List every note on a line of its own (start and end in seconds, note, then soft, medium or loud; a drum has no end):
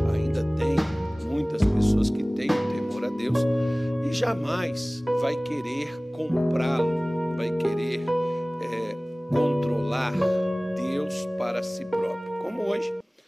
0.00 1.42 D#2 loud
0.00 1.57 D#3 medium
0.00 1.58 D#4 soft
0.00 1.59 F#4 soft
0.00 0.57 G#4 medium
0.00 1.59 A#4 soft
0.00 1.60 C#5 medium
0.34 shaker medium
0.61 2.28 A#4 medium
0.76 snare loud
0.76 closed hi-hat medium
1.20 shaker soft
1.60 2.02 G#1 loud
1.60 3.29 G#3 medium
1.60 3.30 D#4 medium
1.60 3.31 F#4 medium
1.60 kick medium
1.60 closed hi-hat medium
1.65 3.30 B3 medium
1.65 3.32 G#4 medium
2.05 shaker soft
2.49 3.37 B4 medium
2.49 snare loud
2.49 closed hi-hat medium
2.91 closed hi-hat soft
2.91 shaker medium
3.29 6.27 B2 medium
3.29 6.29 B3 medium
3.29 6.29 D#4 soft
3.35 6.30 G#4 medium
3.35 5.11 C#5 medium
3.35 6.31 C#5 medium
5.07 6.83 B4 medium
6.30 9.28 E3 medium
6.30 9.28 B3 medium
6.30 9.29 F#4 medium
6.35 9.30 G#4 medium
6.35 9.31 D#5 medium
6.79 7.66 A#4 medium
7.65 8.07 G#4 medium
8.07 9.31 B4 loud
9.31 10.18 D3 medium
9.31 10.18 B3 medium
9.31 10.15 F4 medium
9.31 10.19 G#4 soft
9.31 10.20 D5 medium
9.36 10.16 B4 medium
10.15 13.01 F#3 medium
10.15 10.26 F4 soft
10.15 13.01 A#4 soft
10.20 13.01 F#4 medium
10.20 13.01 C#5 medium
10.20 11.97 C#5 loud
10.20 13.01 D#5 medium
11.93 13.01 A#4 medium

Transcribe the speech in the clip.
Ainda tem muitas pessoas que têm o temor a Deus e jamais vai querer comprá-lo, vai querer é, controlar Deus para si próprio. Como hoje,